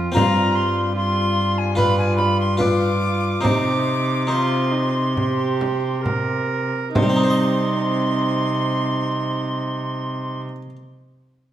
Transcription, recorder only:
0.14 A#5
0.55 C6
0.96 C6
1.58 G#5
1.77 B5
1.99 G#5
2.17 B5
2.40 C6
2.59 D6
3.44 D6
4.30 C6
6.96 C6

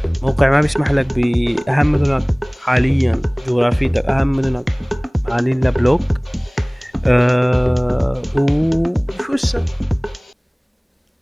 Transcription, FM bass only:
0.04 E2
0.15 E1
0.28 F#1
0.62 E1
0.99 E1
1.10 E1
1.81 E1
1.95 E2
2.05 E1
2.18 F#1
2.42 E1
2.90 E2
3.14 D1
3.72 E1
3.85 E2
3.96 E1
4.09 F#1
4.43 E1
4.80 E1
4.91 E1
5.62 E1
5.76 E2
5.86 E1
5.99 F#1
6.23 E1
6.34 E1
6.95 D1
7.53 E1
7.66 E2
7.77 E1
7.90 F#1
8.24 E1
8.61 E1
8.72 E1
9.43 E1
9.57 E2
9.67 E1
9.80 F#1
10.04 E1

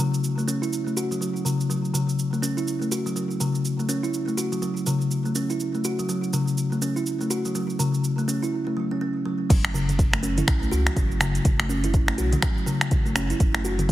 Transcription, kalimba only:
0.00 C#3
0.38 A3
0.48 C#4
0.62 E4
0.87 A3
0.97 F#4
1.11 F#3
1.21 F#3
1.45 C#3
1.70 F#3
1.94 C#3
2.33 A3
2.42 C#4
2.57 E4
2.82 A3
2.92 F#4
3.06 F#3
3.16 F#3
3.40 C#3
3.79 A3
3.89 C#4
4.03 E4
4.28 A3
4.37 F#4
4.52 F#3
4.62 F#3
4.87 C#3
5.26 A3
5.36 C#4
5.50 E4
5.75 A3
5.85 F#4
5.99 F#3
6.09 F#3
6.33 C#3
6.72 A3
6.82 C#4
6.96 E4
7.21 A3
7.30 F#4
7.45 F#3
7.55 F#3
7.79 C#3
8.18 A3
8.28 C#4
8.43 E4
8.67 A3
8.77 F#3
8.91 C#4
9.01 C#4
9.25 F#3
9.50 F#3
9.74 C#3
10.13 A3
10.23 C#4
10.37 E4
10.62 A3
10.71 F#4
10.86 F#3
10.96 F#3
11.20 C#3
11.59 A3
11.69 C#4
11.84 E4
12.08 A3
12.18 F#4
12.32 F#3
12.42 F#3
12.66 C#3
13.06 A3
13.15 C#4
13.30 E4
13.54 A3
13.65 F#4
13.79 F#3

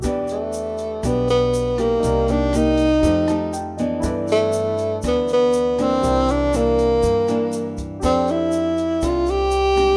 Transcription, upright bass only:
0.04 E2
1.03 B1
2.03 C2
3.03 F2
4.03 G2
5.04 D2
6.03 C2
7.03 G2
8.03 F2
9.03 C2

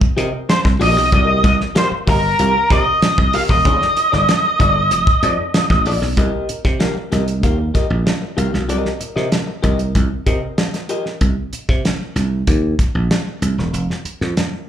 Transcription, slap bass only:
0.17 C3
0.65 C2
0.81 A#1
0.96 B1
1.12 C2
1.44 C2
1.91 muted slap bass stroke
2.07 G1
2.39 C2
2.71 C3
3.02 muted slap bass stroke
3.18 C2
3.49 E1
3.65 F1
4.13 G1
4.60 G1
4.91 F1
5.23 F2
5.70 A1
5.86 A#1
6.02 B1
6.17 C2
6.49 muted slap bass stroke
6.65 C3
7.12 C2
7.43 D#2
7.90 A#1
8.37 C2
8.54 B1
8.69 C2
9.01 muted slap bass stroke
9.16 C3
9.64 C2
9.95 C2
10.26 C3
11.21 C2
11.53 muted slap bass stroke
11.69 C3
12.16 C2
12.47 D#2
12.95 A#1
13.42 C2
13.58 E1
13.73 F1
14.05 muted slap bass stroke
14.21 F2

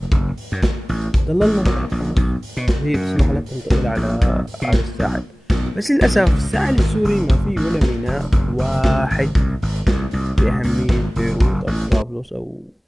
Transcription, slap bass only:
0.12 F#1
0.52 F#2
0.89 A1
1.41 A1
1.66 B1
1.92 A#1
2.17 B1
2.57 B2
2.94 F#2
3.19 D#2
3.71 C#2
3.96 A#1
4.22 B1
4.62 B2
4.99 B1
5.50 B1
6.02 B1
6.27 C#2
6.53 C#2
6.78 G#1
7.04 F#1
7.30 F#1
7.56 A1
8.08 F1
8.33 F#1
8.59 F#1
8.84 C#2
9.11 G#1
9.36 C2
9.62 G#1
9.87 C2
10.13 C2
10.38 C#2
10.64 C#2
10.89 G#1
11.16 F#1
11.41 F#1
11.67 A1

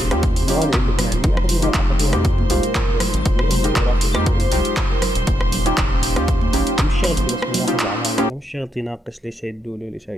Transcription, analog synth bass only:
Already playing: D#1
0.11 D#2
1.12 D#1
1.24 F1
1.74 F1
2.13 F2
2.50 C2
3.14 G#1
3.26 F1
3.76 F1
4.15 F2
4.52 C2
5.15 D#1
5.27 D#1
5.78 D#1
6.16 D#2
6.53 A#1
7.17 G1

